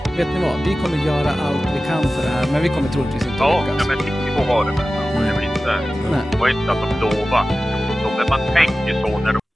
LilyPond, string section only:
\new Staff \with { instrumentName = "String section" } { \time 4/4 \key g \major \tempo 4 = 76 <fis' d'' a''>1 | <g fis'' b''>1 | <a' g'' a''>1 | }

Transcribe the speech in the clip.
vet ni vad, vi kommer göra allt vi kan för det här, men vi kommer troligtvis inte Ja, lyckas. ja men typ så var det väl. Alltså, Mm. det, var inte, Nej. det var inte att de lovade att det ska bli så. Men man tänker så när de